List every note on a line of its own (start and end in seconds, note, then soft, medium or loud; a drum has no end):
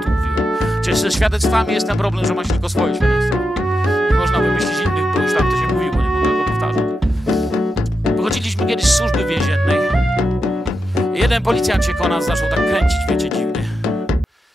0.05 0.39 D2 medium
0.05 1.15 A4 medium
0.05 1.16 A4 medium
0.05 davul low loud
0.23 davul high soft
0.35 0.54 F#3 medium
0.35 0.54 A3 medium
0.35 0.54 D4 medium
0.35 0.55 F#4 medium
0.35 davul high medium
0.60 0.93 A1 medium
0.60 davul high medium
0.77 davul high soft
0.90 1.09 F#3 medium
0.90 1.09 A3 medium
0.90 1.09 D4 medium
0.90 1.09 F#4 medium
0.90 davul high medium
1.05 davul high soft
1.14 1.60 D2 loud
1.14 davul low loud
1.43 1.61 F#3 loud
1.43 1.61 A3 medium
1.43 1.61 D4 medium
1.43 1.62 F#4 loud
1.43 davul high medium
1.57 davul high soft
1.67 1.85 F#3 medium
1.67 1.85 A3 medium
1.67 1.85 D4 medium
1.67 1.85 F#4 loud
1.67 davul high medium
1.90 2.23 A1 loud
1.90 davul high medium
2.10 davul high soft
2.20 2.39 F#3 medium
2.20 2.39 A3 medium
2.20 2.40 D4 medium
2.20 2.40 F#4 medium
2.24 davul high medium
2.44 2.78 F#2 loud
2.50 davul high medium
2.50 davul low medium
2.75 2.94 F#3 medium
2.75 2.94 A3 medium
2.75 2.94 D4 medium
2.75 2.95 F#4 loud
2.75 davul high medium
3.00 3.33 B1 loud
3.00 3.33 G#4 loud
3.00 3.34 G#4 loud
3.00 davul low loud
3.16 davul high soft
3.30 3.48 F#3 medium
3.30 3.48 B3 medium
3.30 3.49 D4 medium
3.30 3.61 F4 medium
3.30 3.57 F4 medium
3.30 3.49 F#4 medium
3.30 davul high medium
3.56 3.88 F#2 loud
3.56 3.87 F#4 medium
3.56 3.88 F#4 loud
3.56 davul high medium
3.71 davul high soft
3.84 4.03 F#3 medium
3.84 4.03 B3 medium
3.84 4.03 D4 soft
3.84 4.04 F#4 medium
3.84 4.13 G#4 loud
3.84 davul high medium
3.99 davul high soft
4.10 4.55 B1 loud
4.10 4.41 A4 loud
4.10 davul low medium
4.35 4.54 F#3 medium
4.35 4.54 B3 medium
4.35 4.54 D4 medium
4.35 4.55 F#4 loud
4.39 4.62 G#4 loud
4.39 4.63 G#4 loud
4.50 davul high soft
4.58 4.77 F#3 medium
4.58 4.78 B3 medium
4.58 4.78 D4 medium
4.58 4.78 F#4 medium
4.63 4.90 G#4 medium
4.63 4.88 G#4 medium
4.63 davul high medium
4.84 5.17 F#2 loud
4.84 5.20 F#4 loud
4.84 5.18 F#4 loud
4.84 davul high medium
5.01 davul high soft
5.13 5.32 F#3 medium
5.13 5.32 B3 medium
5.13 5.33 D4 medium
5.13 5.33 F#4 medium
5.13 5.44 G#4 medium
5.13 davul high medium
5.18 5.43 G#4 loud
5.39 5.72 B1 loud
5.39 5.70 F#4 loud
5.39 5.71 F#4 medium
5.39 davul high medium
5.39 davul low medium
5.67 5.86 F#3 medium
5.67 5.87 B3 medium
5.67 5.87 D4 medium
5.67 5.87 F#4 medium
5.67 davul high medium
5.73 5.99 F4 medium
5.83 davul high soft
5.92 6.25 D2 loud
5.92 davul low loud
5.97 7.04 F#4 loud
5.97 7.04 F#4 medium
6.10 davul high soft
6.21 6.40 F#3 medium
6.21 6.40 A3 medium
6.21 6.41 D4 medium
6.21 6.41 F#4 medium
6.21 davul high medium
6.36 davul high soft
6.46 6.79 A1 loud
6.46 davul high medium
6.64 davul high soft
6.74 6.93 F#3 medium
6.74 6.94 A3 medium
6.74 6.94 D4 medium
6.74 6.95 F#4 medium
6.78 davul high medium
6.91 davul high soft
7.02 7.47 D2 loud
7.02 davul low loud
7.17 davul high soft
7.26 7.45 F#3 medium
7.26 7.45 A3 medium
7.26 7.46 D4 medium
7.26 7.46 F#4 loud
7.26 davul high medium
7.43 davul high soft
7.50 7.69 F#3 medium
7.50 7.69 A3 medium
7.50 7.70 D4 medium
7.50 7.70 F#4 medium
7.50 davul high medium
7.76 8.09 A1 medium
7.76 davul high medium
7.92 davul high soft
8.04 8.23 F#3 medium
8.04 8.23 A3 medium
8.04 8.24 D4 medium
8.04 8.24 F#4 medium
8.04 davul high medium
8.29 8.62 F#2 medium
8.29 davul high medium
8.45 davul high soft
8.59 8.77 F#3 loud
8.59 8.78 A3 medium
8.59 8.78 D4 medium
8.59 8.78 F#4 medium
8.59 davul high medium
8.71 davul high soft
8.83 9.16 B1 medium
8.83 9.15 D5 medium
8.83 9.17 D5 medium
8.83 davul low loud
9.00 davul high soft
9.13 9.31 F#3 medium
9.13 9.32 B3 medium
9.13 9.32 D4 medium
9.13 9.32 F#4 medium
9.13 9.38 B4 medium
9.13 9.39 B4 medium
9.13 davul high medium
9.37 9.69 F#2 loud
9.37 9.69 C#5 medium
9.37 9.72 C#5 medium
9.37 davul high medium
9.56 davul high soft
9.65 9.84 F#3 medium
9.65 9.85 B3 medium
9.65 9.85 D4 medium
9.65 9.85 F#4 medium
9.65 9.95 D5 medium
9.70 9.96 D5 loud
9.70 davul high medium
9.81 davul high soft
9.90 10.35 B1 loud
9.90 10.20 F5 loud
9.90 davul low loud
9.94 10.20 F5 loud
10.17 10.35 F#3 medium
10.17 10.36 B3 medium
10.17 10.36 D4 medium
10.17 10.36 F#4 medium
10.17 davul high medium
10.31 davul high soft
10.42 10.60 F#3 medium
10.42 10.60 B3 medium
10.42 10.60 D4 medium
10.42 10.61 F#4 medium
10.42 davul high medium
10.65 10.98 F#2 loud
10.65 davul high medium
10.82 davul high soft
10.95 11.13 F#3 medium
10.95 11.13 B3 medium
10.95 11.14 D4 medium
10.95 11.14 F#4 medium
10.95 davul high loud
11.20 11.52 B1 loud
11.20 davul high loud
11.20 davul low medium
11.49 11.67 F#3 medium
11.49 11.68 B3 medium
11.49 11.68 D4 medium
11.49 11.68 F#4 loud
11.62 davul high soft
11.74 12.06 D2 medium
11.74 davul low loud
11.78 12.03 D5 medium
11.89 davul high soft
12.03 12.21 F#3 medium
12.03 12.21 A3 medium
12.03 12.22 D4 medium
12.03 12.22 F#4 medium
12.03 12.32 B4 medium
12.03 davul high medium
12.08 12.32 B4 medium
12.27 12.59 A1 medium
12.27 12.56 C#5 loud
12.27 12.57 C#5 medium
12.27 davul high medium
12.43 davul high soft
12.56 12.74 F#3 medium
12.56 12.75 A3 medium
12.56 12.75 D4 medium
12.56 12.75 F#4 medium
12.56 12.81 D5 loud
12.56 davul high medium
12.69 davul high soft
12.79 13.26 D2 loud
12.79 13.07 F5 loud
12.79 davul low loud
13.08 13.25 F#3 loud
13.08 13.25 A3 medium
13.08 13.26 D4 medium
13.08 13.26 F#4 loud
13.08 davul high medium
13.21 davul high soft
13.31 13.49 F#3 medium
13.31 13.49 A3 medium
13.31 13.50 D4 medium
13.31 13.50 F#4 loud
13.31 davul high medium
13.55 13.87 A1 loud
13.55 davul high medium
13.71 davul high soft
13.84 14.02 F#3 medium
13.84 14.02 A3 medium
13.84 14.03 D4 medium
13.84 14.03 F#4 medium
13.84 davul high medium
14.09 14.24 D2 loud
14.09 davul high medium
14.09 davul low medium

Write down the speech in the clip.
tu mówiłem. Przecież ze świadectwami jest ten problem, że ma się tylko swoje świadectwa. Nie można wymyślić innych, bo już tam to się mówiło, nie mogę tego powtarzać. Wychodziliśmy kiedyś z służby więziennej. Jeden policjant się koło nas zaczął tak kręcić, wiecie, dziwnie.